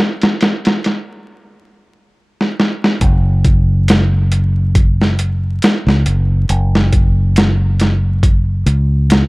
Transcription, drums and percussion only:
0.22 snare, closed hi-hat
0.41 snare, closed hi-hat
0.65 snare, closed hi-hat
0.84 snare, closed hi-hat
2.41 snare
2.60 snare
2.84 snare
3.01 kick, closed hi-hat
3.45 kick, closed hi-hat
3.88 snare, closed hi-hat
4.32 closed hi-hat
4.75 kick, closed hi-hat
5.01 snare
5.19 closed hi-hat
5.62 snare, closed hi-hat
5.89 snare
6.06 closed hi-hat
6.49 closed hi-hat
6.75 snare
6.93 kick, closed hi-hat
7.36 snare, closed hi-hat
7.80 snare, closed hi-hat
8.23 kick, closed hi-hat
8.67 closed hi-hat
9.10 snare, closed hi-hat

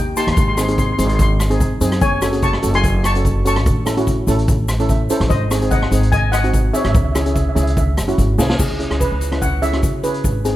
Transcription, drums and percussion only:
0.17 closed hi-hat, shaker
0.27 cross-stick, closed hi-hat
0.37 kick, closed hi-hat, shaker
0.57 cross-stick, closed hi-hat, shaker
0.68 closed hi-hat, shaker
0.78 kick, closed hi-hat, shaker
0.98 closed hi-hat, shaker
1.09 closed hi-hat, shaker
1.19 kick, closed hi-hat, shaker
1.40 cross-stick, closed hi-hat, shaker
1.50 closed hi-hat, shaker
1.60 kick, closed hi-hat, shaker
1.81 closed hi-hat, shaker
1.92 cross-stick, closed hi-hat, shaker
2.01 kick, closed hi-hat, shaker
2.22 cross-stick, closed hi-hat, shaker
2.33 closed hi-hat, shaker
2.42 kick, closed hi-hat, shaker
2.53 cross-stick
2.62 closed hi-hat, shaker
2.74 closed hi-hat
2.83 kick, closed hi-hat, shaker
3.04 cross-stick, closed hi-hat, shaker
3.15 closed hi-hat, shaker
3.25 kick, closed hi-hat, shaker
3.45 closed hi-hat, shaker
3.56 cross-stick, closed hi-hat
3.66 kick, closed hi-hat, shaker
3.86 cross-stick, closed hi-hat, shaker
3.97 closed hi-hat, shaker
4.07 kick, closed hi-hat, shaker
4.28 closed hi-hat, shaker
4.38 closed hi-hat
4.48 kick, closed hi-hat, shaker
4.68 cross-stick, closed hi-hat, shaker
4.80 closed hi-hat, shaker
4.89 kick, closed hi-hat, shaker
5.10 closed hi-hat, shaker
5.21 cross-stick, closed hi-hat
5.30 kick, closed hi-hat, shaker
5.51 cross-stick, closed hi-hat, shaker
5.62 closed hi-hat, shaker
5.71 kick, closed hi-hat, shaker
5.82 cross-stick
5.92 closed hi-hat, shaker
6.03 closed hi-hat
6.12 kick, closed hi-hat, shaker
6.33 cross-stick, closed hi-hat, shaker
6.44 closed hi-hat
6.53 kick, closed hi-hat, shaker
6.74 closed hi-hat, shaker
6.84 cross-stick, closed hi-hat
6.94 kick, closed hi-hat, shaker
7.15 cross-stick, closed hi-hat, shaker
7.26 closed hi-hat, shaker
7.35 kick, closed hi-hat, shaker
7.56 closed hi-hat, shaker
7.67 closed hi-hat
7.77 kick, closed hi-hat, shaker
7.97 cross-stick, closed hi-hat, shaker
8.08 closed hi-hat, shaker
8.18 kick, closed hi-hat, shaker
8.39 snare, shaker
8.49 snare
8.59 kick, crash, shaker
8.80 closed hi-hat
8.91 cross-stick, closed hi-hat
9.01 kick, closed hi-hat, shaker
9.21 closed hi-hat, shaker
9.32 cross-stick, closed hi-hat
9.41 kick, closed hi-hat, shaker
9.62 closed hi-hat, shaker
9.73 cross-stick, closed hi-hat
9.83 kick, closed hi-hat, shaker
10.03 closed hi-hat, shaker
10.14 closed hi-hat
10.24 kick, closed hi-hat, shaker
10.45 closed hi-hat, shaker

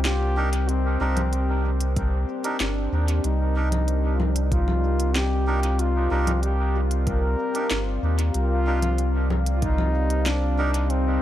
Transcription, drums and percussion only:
0.05 snare, closed hi-hat
0.53 closed hi-hat
0.69 closed hi-hat
1.17 closed hi-hat, low conga
1.33 closed hi-hat
1.80 closed hi-hat
1.96 kick, closed hi-hat
2.44 closed hi-hat
2.60 snare, closed hi-hat
3.08 closed hi-hat
3.24 closed hi-hat
3.72 closed hi-hat, low conga
3.88 closed hi-hat
4.20 low conga
4.36 closed hi-hat
4.52 kick, closed hi-hat
4.68 low conga
5.00 closed hi-hat
5.16 snare, closed hi-hat
5.63 closed hi-hat
5.79 closed hi-hat
6.27 closed hi-hat, low conga
6.43 closed hi-hat
6.91 closed hi-hat
7.07 kick, closed hi-hat
7.55 closed hi-hat
7.71 snare, closed hi-hat
8.19 closed hi-hat
8.34 closed hi-hat
8.82 closed hi-hat, low conga
8.98 closed hi-hat
9.30 low conga
9.46 closed hi-hat
9.62 kick, closed hi-hat
9.78 low conga
10.10 closed hi-hat
10.26 snare, closed hi-hat
10.74 closed hi-hat
10.90 closed hi-hat

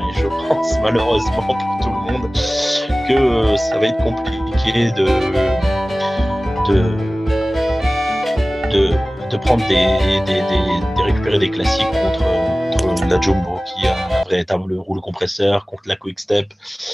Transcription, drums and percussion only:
0.02 bombo low
0.17 bombo low
0.71 bombo low
0.99 bombo rim, bombo low
1.13 bombo low
1.26 bombo low
1.81 bombo low
2.09 bombo rim, bombo low
2.22 bombo low
2.36 bombo low
2.89 bombo low
3.17 bombo rim, bombo low
3.30 bombo low
3.44 bombo low
3.72 bombo rim
3.99 bombo low
4.27 bombo rim, bombo low
4.40 bombo low
4.54 bombo low
5.08 bombo low
5.36 bombo low
5.49 bombo low
5.63 bombo low
6.18 bombo low
6.45 bombo low
6.58 bombo low
6.73 bombo low
7.27 bombo low
7.55 bombo low
7.69 bombo low
7.83 bombo low
8.37 bombo low
8.64 bombo rim, bombo low
8.78 bombo low
8.92 bombo low
9.45 bombo low
9.73 bombo low
9.87 bombo low
10.00 bombo low
10.54 bombo low
10.82 bombo low
10.96 bombo low
11.10 bombo low
11.65 bombo low
11.92 bombo low
12.06 bombo low
12.20 bombo low
12.75 bombo low
13.02 bombo rim, bombo low
13.16 bombo low
13.29 bombo low
13.84 bombo low
14.12 bombo low

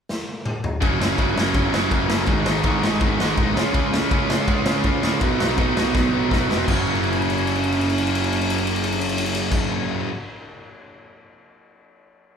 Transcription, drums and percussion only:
0.09 snare
0.46 mid tom
0.64 floor tom
0.82 kick, ride
1.02 snare
1.18 kick, ride
1.38 snare
1.54 kick, ride
1.74 snare
1.91 kick, ride
2.10 snare
2.26 kick, ride
2.46 snare
2.63 kick, ride
2.84 snare
3.00 kick, ride
3.20 snare
3.37 kick, ride
3.57 snare
3.74 kick, ride
3.94 snare
4.11 kick, ride
4.30 snare
4.48 kick, ride
4.66 snare
4.84 kick, ride
5.03 snare
5.21 kick, ride
5.40 snare
5.58 kick, ride
5.77 snare
5.95 kick, snare
6.31 kick, snare
6.51 snare
6.68 kick, crash
6.87 crash
6.95 ride
7.03 crash
7.13 ride
7.22 crash
7.30 ride
7.38 crash
7.47 ride
7.55 crash
7.64 ride
7.72 crash
7.81 ride
7.90 crash
7.98 ride
8.07 crash
8.15 ride
8.24 crash
8.33 ride
8.41 crash
8.50 ride
8.58 crash
8.67 ride
8.76 crash
8.84 ride
8.92 crash
9.01 ride
9.09 crash
9.18 ride
9.26 crash
9.35 ride
9.51 kick, crash

